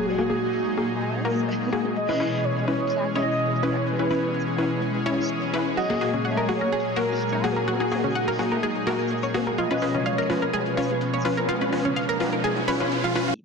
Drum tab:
HH |xxoxxxoxxxoxxxox|xxoxxxoxxxoxxxox|xxoxxxoxxxoxxxox|xxoxxxoxxxoxxxox|

HH |xxoxxxoxxxoxxxox|xxoxxxoxxxoxxxox|xxoxxxoxxxoxxxox|